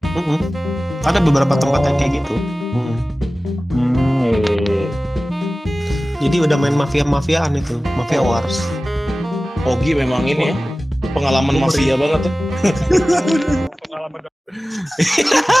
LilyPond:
<<
  \new Staff \with { instrumentName = "Tenor saxophone" } { \time 4/4 \key f \minor \tempo 4 = 123 ees'8. c'16 c'4 bes8. c'8. f'8~ | f'8 ees'2 r4. | f'8. ees'16 ees'8 c'4~ c'16 ees'8. aes'8~ | aes'8 f'2 r4. |
f'8. ees'16 c'4 aes8. bes8. c'8~ | c'8 ees'4. r2 | ees'8. c'8. c'2~ c'8 | }
  \new Staff \with { instrumentName = "Clean electric guitar" } { \time 4/4 \key f \minor r1 | r1 | r1 | r1 |
<ees aes c' g'>16 r16 <ees aes c' g'>16 r8. <ees aes c' g'>16 <aes c' g'>16 r8 <ees aes c' g'>16 r8 <aes g'>16 <ees aes c' g'>16 r16 | r8 <ees aes c' g'>16 r8. <ees aes c' g'>16 r8. <ees aes c' g'>16 r8. <ees aes c' g'>16 r16 | r8 <ees aes c' g'>16 r8. <ees aes c' g'>16 <aes c' g'>16 r8 <ees aes c' g'>16 r8. <ees aes c' g'>16 r16 | }
  \new Staff \with { instrumentName = "Clean electric guitar" } { \clef bass \time 4/4 \key f \minor ees8 r16 g8 g8 ees8 r16 f8 g8 ees8 | r8. g8 g8 ees8 r16 f8 g8 ees8 | ees8 r16 g8 g8 ees8 r16 f8 g8 ees8 | ees8 r16 g8 g8 ees8 r16 f8 r4 |
r8. g8 g8 ees8 r16 f8 g8 ees8 | ees8 r16 g8 g8 ees8 r16 f8 g8 ees8 | ees8 r16 g8 g8 ees8 r16 f8 g8 ees8 | }
  \new Staff \with { instrumentName = "Fingered electric bass" } { \clef bass \time 4/4 \key f \minor f,16 r8 f,8. f,16 r16 c,8 r16 f8 r16 f,8 | c,8 r16 f8 r16 bes,16 r16 c,8. f,8. ees8 | f,16 r8 f,8. f,16 r16 c,8 r16 f8 r16 f,8 | c,8 r16 f8 r16 bes,16 r16 c,8. f,8. ees8 |
f,16 r8 f,8. f,16 r16 c,8 r16 f8 r16 f,8 | c,8 r16 f8 r16 bes,16 r16 c,8. f,8. ees8 | f,16 r8 f,8. f,16 r16 c,8 r16 f8 r16 f,8 | }
  \new DrumStaff \with { instrumentName = "Drums" } \drummode { \time 4/4 <hh bd sn>16 <hh sn>16 <hh sn>16 <bd sn>16 hh8 <hho sn>16 <hh sn>16 <hh sn>16 <hh bd>16 <hh bd sn>16 <hh sn>16 hh8 <hh bd>16 sn16 | <hh bd>16 sn16 hh16 <hh bd sn>16 <hh sn>16 hh16 hho8 hh16 <hh bd>16 <hh bd sn>16 sn16 <hh sn>8 <hho bd>8 | <hh bd>16 hh16 <hh sn>16 <bd sn>16 hh8 hho16 hh16 hh16 <hh bd>16 <hh bd sn>16 <hh sn>16 <hh sn>8 <hh bd>16 sn16 | <hh bd>16 sn16 <hh sn>16 <hh bd sn>16 hh16 hh16 <hho sn>8 <hh sn>16 <hh bd>16 <hh bd sn>16 sn16 hh8 <hho bd>8 |
<hh bd>16 hh16 <hh sn>16 <bd sn>16 hh8 hho16 hh16 hh16 <hh bd>16 <hh bd sn>16 <hh sn>16 hh8 <hh bd>8 | <hh bd>8 <hh sn>16 <hh bd sn>16 <hh sn>16 hh16 hho8 hh16 <hh bd>16 <hh bd sn>16 sn16 <hh sn>8 <hho bd>8 | <hh bd sn>16 hh16 hh16 <bd sn>16 <hh sn>8 hho16 hh16 <hh sn>16 <hh bd>16 <hh bd sn>16 <hh sn>16 hh8 <hh bd sn>16 sn16 | }
>>